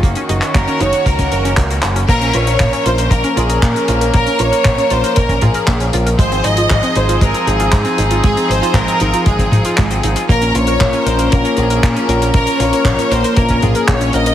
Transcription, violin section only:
X:1
M:4/4
L:1/8
Q:1/4=117
K:Bbm
V:1 name="Violin section"
z2 B d B3 z | B d2 c B A2 z | B d2 c B A2 z | c e2 c B A2 z |
A c B2 A3 z | B d2 c B A2 z | B d2 c B A d e |]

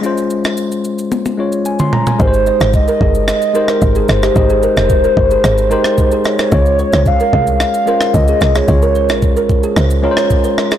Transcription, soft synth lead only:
X:1
M:4/4
L:1/16
Q:1/4=111
K:Ab
V:1 name="Soft synth lead"
z16 | c4 e4 e3 B3 c2- | c12- c2 d2- | d4 f4 f4 e3 d- |
d6- d z8 z |]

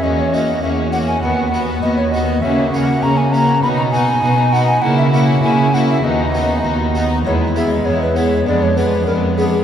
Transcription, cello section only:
X:1
M:4/4
L:1/8
Q:1/4=100
K:B
V:1 name="Cello section" clef=bass
E,,2 E,,2 D,,2 D,,2 | C,2 C,2 B,,2 B,,2 | C,2 C,2 D,,2 D,,2 | E,,2 E,,2 =F,,2 F,,2 |]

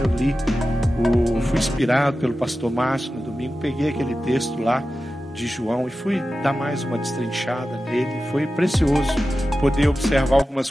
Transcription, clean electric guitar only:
X:1
M:4/4
L:1/16
Q:"Swing 16ths" 1/4=138
K:Fm
V:1 name="Clean electric guitar"
z4 B,,8 C, E,3 | E,8- E,3 z4 z | z4 B,8- B,3 z | z8 C E6- E- |
E4 z4 E8 | C E8- E3 z4 |]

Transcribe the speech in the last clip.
eu li, o, fui inspirado pelo pastor Márcio no domingo, peguei aquele texto lá de João e fui dar mais uma destrinchada nele. Foi precioso poder observar algumas